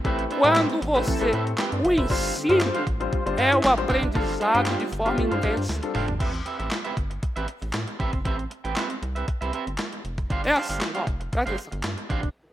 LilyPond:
<<
  \new Staff \with { instrumentName = "Clean electric guitar" } { \time 4/4 \key a \minor \tempo 4 = 117 <c' g' b' e''>16 r16 <c' g' b' e''>16 <c' g' b' g''>16 <c' g' b' e''>16 r8 <c' g' b' e''>16 r16 <c' g' b' e''>16 <c' g' b' e''>16 r16 <c' g' b' g''>16 r8 <c' g' b' e''>16 | <d' g' c'' f''>8 r16 <d' g' c'' f''>16 r16 <d' g' c'' f''>16 r4 <d' g' c'' f''>16 r8. <d' g' c'' f''>16 r16 | <d' g' c'' f''>16 r16 <d' g' c'' f''>16 <d' g' c'' g''>16 <d' g' c'' f''>16 r8 <d' g' c'' f''>16 r16 <d' g' c'' f''>16 <d' g' c'' f''>16 r8. <d' g' c'' f''>16 r16 | <c' g' b' e''>16 r16 <c' g' b' e''>16 <c' g' b' e''>16 r16 <c' g' b' e''>16 r8. <c' g' b' e''>16 r4 <c' g' b' e''>16 r16 |
<c' g' b' e''>16 r8 <c' g' b' g''>16 <c' g' b' e''>16 r8 <c' g' b' e''>16 r16 <c' g' b' e''>16 <c' g' b' e''>16 r4 r16 | <d' g' c'' f''>16 r16 <d' g' c'' f''>16 <d' g' c'' f''>16 r16 <d' g' c'' f''>16 r8. <d' g' c'' f''>16 r4 <d' g' c'' f''>16 r16 | }
  \new Staff \with { instrumentName = "Analog polysynth" } { \time 4/4 \key a \minor r8 <d' b' d''>16 <g e' c''>8. r8 <e c' a'>8 r4. | r8 <d c' g'>16 <a f' a'>16 <g f' c''>8 r8 <g f' c''>16 <g f' d''>16 r16 <e' c'' e''>16 r4 | r8 <g f' d''>16 <g f' c''>8. r8 <a f' a'>8 r4. | r1 |
r1 | r1 | }
  \new Staff \with { instrumentName = "Grand piano" } { \time 4/4 \key a \minor << { r2. <g' b'>16 <b' d''>16 <c'' e''>16 <a' c''>16~ | <a' c''>16 r2. r8. | r1 | r1 |
r1 | r1 | } \\ { <a c' e' g' b'>8 r16 <a c' e' g' b'>8 r8 <a c' e' g' b'>16 r16 <a c' e' g' a'>8 r4 r16 | <g c' d' f' c''>8 r16 <g c' d' f' c''>8 r8 <g c' d' f' c''>16 r16 <g c' d' f' c''>8 r8 <g c' d' f' c''>8 r16 | <g c' d' f' a'>8 r16 <g c' d' f' g'>8 r8 <g c' d' f' g'>16 r16 <g c' d' f' c''>8 r8 <g c' d' f' a'>8 r16 | r1 |
r1 | r1 | } >> }
  \new Staff \with { instrumentName = "Analog synth bass" } { \clef bass \time 4/4 \key a \minor a,,8 r16 a,8 r16 a,,8 r16 a,,16 a,8 r16 g,16 g,,16 f,,16 | g,,8 r16 g,8 r16 a,,8 r16 g,,16 g,8 a,,8 f,,8 | g,,8 r16 g,8 r16 g,,8 r16 g,16 r16 g,16 d,16 r16 f,,16 g,,16 | a,,8 r16 a,,16 r8 g,,8 r16 a,,16 r16 a,,16 a,16 r16 a,,16 g,,16 |
a,,8 r16 a,,16 r8 c,8 r16 c,16 r16 g,,16 r8 f,,8 | g,,8 r16 g,,16 r8 f,,8 r16 g,,16 r16 g,,16 g,16 r16 a,,16 f,,16 | }
  \new DrumStaff \with { instrumentName = "Drums" } \drummode { \time 4/4 <hh bd>16 hh16 hh16 hh16 <hc hh sn>16 hh16 hh16 hh16 <hh bd>16 hh16 hh16 hh16 <hc hh sn>16 hh16 hh16 <hh bd>16 | <hh bd>16 hh16 hh16 hh16 <hc hh sn>16 hh16 <hh bd>16 hh16 <hh bd>16 hh16 hh16 hh16 <hc hh sn>16 hh16 <hh bd>16 <hh bd>16 | <hh bd>16 hh16 hh16 hh16 <hc hh sn>16 hh16 hh16 hh16 <hh bd>16 hh16 <hh bd>16 hh16 <hh sn>16 hh16 <hho toml>16 <hh tomfh>16 | <cymc hh bd>16 hh16 hh16 hh16 <hc hh sn>16 hh16 <hh bd>16 hh16 <hh bd>16 hh16 hh16 hh16 <hc hh sn>16 hh16 <hh bd>16 <hh bd>16 |
<hh bd>16 hh16 hh16 hh16 <hc hh sn>16 hh16 hh16 hh16 <hh bd>16 hh16 hh16 hh16 <hc hh sn>16 hh16 hh16 <hh bd>16 | <hh bd>16 hh16 hh16 hh16 <hc hh sn>16 hh16 <hh bd>16 hh16 <hh bd>16 hh16 hh16 hh16 <hc hh sn>16 hh16 <hh bd>16 <hh bd>16 | }
>>